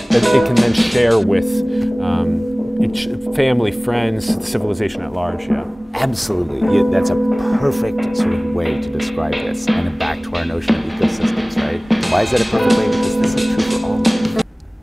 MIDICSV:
0, 0, Header, 1, 4, 480
1, 0, Start_track
1, 0, Key_signature, 0, "minor"
1, 0, Tempo, 674157
1, 889, Time_signature, 4, 2, 24, 8
1, 10266, End_track
2, 0, Start_track
2, 0, Title_t, "Tine electric piano"
2, 0, Program_c, 0, 4
2, 158, Note_on_c, 0, 56, 87
2, 170, Note_on_c, 0, 64, 77
2, 181, Note_on_c, 0, 71, 96
2, 268, Note_off_c, 0, 56, 0
2, 274, Note_off_c, 0, 64, 0
2, 280, Note_off_c, 0, 71, 0
2, 865, Note_on_c, 0, 57, 61
2, 888, Note_on_c, 0, 60, 57
2, 912, Note_on_c, 0, 71, 74
2, 4692, Note_off_c, 0, 57, 0
2, 4704, Note_off_c, 0, 60, 0
2, 4709, Note_on_c, 0, 57, 65
2, 4716, Note_off_c, 0, 71, 0
2, 4733, Note_on_c, 0, 60, 62
2, 4755, Note_on_c, 0, 71, 74
2, 8534, Note_off_c, 0, 57, 0
2, 8546, Note_off_c, 0, 60, 0
2, 8557, Note_off_c, 0, 71, 0
2, 8922, Note_on_c, 0, 57, 90
2, 8944, Note_on_c, 0, 60, 83
2, 8967, Note_on_c, 0, 71, 97
2, 10212, Note_off_c, 0, 57, 0
2, 10223, Note_off_c, 0, 60, 0
2, 10224, Note_on_c, 0, 57, 95
2, 10234, Note_off_c, 0, 71, 0
2, 10266, Note_off_c, 0, 57, 0
2, 10266, End_track
3, 0, Start_track
3, 0, Title_t, "Sub bass"
3, 0, Program_c, 1, 38
3, 0, Note_on_c, 1, 28, 105
3, 168, Note_off_c, 1, 28, 0
3, 172, Note_on_c, 1, 28, 89
3, 292, Note_off_c, 1, 28, 0
3, 650, Note_on_c, 1, 40, 97
3, 771, Note_off_c, 1, 40, 0
3, 8568, Note_on_c, 1, 33, 95
3, 8690, Note_off_c, 1, 33, 0
3, 8709, Note_on_c, 1, 40, 88
3, 8797, Note_off_c, 1, 40, 0
3, 8948, Note_on_c, 1, 45, 93
3, 9270, Note_off_c, 1, 45, 0
3, 9290, Note_on_c, 1, 33, 92
3, 9881, Note_off_c, 1, 33, 0
3, 10266, End_track
4, 0, Start_track
4, 0, Title_t, "Drums"
4, 73, Note_on_c, 9, 38, 54
4, 144, Note_off_c, 9, 38, 0
4, 163, Note_on_c, 9, 42, 70
4, 234, Note_off_c, 9, 42, 0
4, 403, Note_on_c, 9, 42, 74
4, 413, Note_on_c, 9, 38, 106
4, 474, Note_off_c, 9, 42, 0
4, 485, Note_off_c, 9, 38, 0
4, 548, Note_on_c, 9, 42, 74
4, 555, Note_on_c, 9, 38, 97
4, 619, Note_off_c, 9, 42, 0
4, 626, Note_off_c, 9, 38, 0
4, 649, Note_on_c, 9, 42, 74
4, 720, Note_off_c, 9, 42, 0
4, 789, Note_on_c, 9, 42, 42
4, 860, Note_off_c, 9, 42, 0
4, 887, Note_on_c, 9, 42, 63
4, 959, Note_off_c, 9, 42, 0
4, 1133, Note_on_c, 9, 42, 54
4, 1140, Note_on_c, 9, 38, 29
4, 1204, Note_off_c, 9, 42, 0
4, 1211, Note_off_c, 9, 38, 0
4, 1362, Note_on_c, 9, 42, 74
4, 1433, Note_off_c, 9, 42, 0
4, 1517, Note_on_c, 9, 38, 37
4, 1589, Note_off_c, 9, 38, 0
4, 1603, Note_on_c, 9, 42, 55
4, 1674, Note_off_c, 9, 42, 0
4, 1843, Note_on_c, 9, 42, 76
4, 1914, Note_off_c, 9, 42, 0
4, 1989, Note_on_c, 9, 38, 37
4, 2060, Note_off_c, 9, 38, 0
4, 2083, Note_on_c, 9, 42, 56
4, 2155, Note_off_c, 9, 42, 0
4, 2323, Note_on_c, 9, 42, 74
4, 2394, Note_off_c, 9, 42, 0
4, 2559, Note_on_c, 9, 42, 54
4, 2630, Note_off_c, 9, 42, 0
4, 2805, Note_on_c, 9, 42, 83
4, 2877, Note_off_c, 9, 42, 0
4, 3044, Note_on_c, 9, 42, 57
4, 3052, Note_on_c, 9, 38, 39
4, 3115, Note_off_c, 9, 42, 0
4, 3123, Note_off_c, 9, 38, 0
4, 3278, Note_on_c, 9, 42, 75
4, 3349, Note_off_c, 9, 42, 0
4, 3521, Note_on_c, 9, 42, 57
4, 3593, Note_off_c, 9, 42, 0
4, 3764, Note_on_c, 9, 42, 77
4, 3835, Note_off_c, 9, 42, 0
4, 3916, Note_on_c, 9, 38, 39
4, 3987, Note_off_c, 9, 38, 0
4, 4006, Note_on_c, 9, 42, 58
4, 4077, Note_off_c, 9, 42, 0
4, 4244, Note_on_c, 9, 42, 76
4, 4315, Note_off_c, 9, 42, 0
4, 4486, Note_on_c, 9, 42, 64
4, 4557, Note_off_c, 9, 42, 0
4, 4619, Note_on_c, 9, 42, 39
4, 4691, Note_off_c, 9, 42, 0
4, 4722, Note_on_c, 9, 42, 69
4, 4793, Note_off_c, 9, 42, 0
4, 4962, Note_on_c, 9, 42, 51
4, 4978, Note_on_c, 9, 38, 34
4, 5033, Note_off_c, 9, 42, 0
4, 5049, Note_off_c, 9, 38, 0
4, 5208, Note_on_c, 9, 42, 70
4, 5279, Note_off_c, 9, 42, 0
4, 5357, Note_on_c, 9, 38, 39
4, 5428, Note_off_c, 9, 38, 0
4, 5445, Note_on_c, 9, 42, 59
4, 5516, Note_off_c, 9, 42, 0
4, 5684, Note_on_c, 9, 42, 75
4, 5755, Note_off_c, 9, 42, 0
4, 5829, Note_on_c, 9, 38, 37
4, 5901, Note_off_c, 9, 38, 0
4, 5918, Note_on_c, 9, 42, 58
4, 5989, Note_off_c, 9, 42, 0
4, 6161, Note_on_c, 9, 42, 74
4, 6232, Note_off_c, 9, 42, 0
4, 6404, Note_on_c, 9, 42, 61
4, 6476, Note_off_c, 9, 42, 0
4, 6640, Note_on_c, 9, 42, 83
4, 6711, Note_off_c, 9, 42, 0
4, 6887, Note_on_c, 9, 42, 62
4, 6895, Note_on_c, 9, 38, 41
4, 6958, Note_off_c, 9, 42, 0
4, 6966, Note_off_c, 9, 38, 0
4, 7124, Note_on_c, 9, 42, 82
4, 7195, Note_off_c, 9, 42, 0
4, 7366, Note_on_c, 9, 42, 59
4, 7437, Note_off_c, 9, 42, 0
4, 7604, Note_on_c, 9, 42, 71
4, 7614, Note_on_c, 9, 38, 99
4, 7675, Note_off_c, 9, 42, 0
4, 7685, Note_off_c, 9, 38, 0
4, 7750, Note_on_c, 9, 38, 36
4, 7821, Note_off_c, 9, 38, 0
4, 7845, Note_on_c, 9, 42, 78
4, 7854, Note_on_c, 9, 38, 103
4, 7917, Note_off_c, 9, 42, 0
4, 7925, Note_off_c, 9, 38, 0
4, 7981, Note_on_c, 9, 42, 61
4, 7993, Note_on_c, 9, 38, 89
4, 8053, Note_off_c, 9, 42, 0
4, 8064, Note_off_c, 9, 38, 0
4, 8093, Note_on_c, 9, 38, 56
4, 8165, Note_off_c, 9, 38, 0
4, 8233, Note_on_c, 9, 38, 56
4, 8304, Note_off_c, 9, 38, 0
4, 8477, Note_on_c, 9, 38, 75
4, 8548, Note_off_c, 9, 38, 0
4, 8563, Note_on_c, 9, 49, 93
4, 8566, Note_on_c, 9, 36, 106
4, 8566, Note_on_c, 9, 42, 86
4, 8634, Note_off_c, 9, 49, 0
4, 8637, Note_off_c, 9, 36, 0
4, 8637, Note_off_c, 9, 42, 0
4, 8803, Note_on_c, 9, 42, 63
4, 8816, Note_on_c, 9, 38, 35
4, 8874, Note_off_c, 9, 42, 0
4, 8887, Note_off_c, 9, 38, 0
4, 9042, Note_on_c, 9, 42, 89
4, 9050, Note_on_c, 9, 38, 123
4, 9113, Note_off_c, 9, 42, 0
4, 9121, Note_off_c, 9, 38, 0
4, 9191, Note_on_c, 9, 38, 47
4, 9263, Note_off_c, 9, 38, 0
4, 9276, Note_on_c, 9, 42, 60
4, 9347, Note_off_c, 9, 42, 0
4, 9426, Note_on_c, 9, 36, 95
4, 9497, Note_off_c, 9, 36, 0
4, 9523, Note_on_c, 9, 42, 89
4, 9594, Note_off_c, 9, 42, 0
4, 9668, Note_on_c, 9, 38, 44
4, 9739, Note_off_c, 9, 38, 0
4, 9757, Note_on_c, 9, 42, 67
4, 9828, Note_off_c, 9, 42, 0
4, 10002, Note_on_c, 9, 42, 88
4, 10010, Note_on_c, 9, 38, 123
4, 10073, Note_off_c, 9, 42, 0
4, 10082, Note_off_c, 9, 38, 0
4, 10146, Note_on_c, 9, 36, 90
4, 10217, Note_off_c, 9, 36, 0
4, 10266, End_track
0, 0, End_of_file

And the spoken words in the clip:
that it can then share with um, family friends civilization at large yeah Absolutely. Yeah, that's a perfect sort of way to describe this. And back to our notion of ecosystems, right? Why is that a perfect way? Because this is true for all life.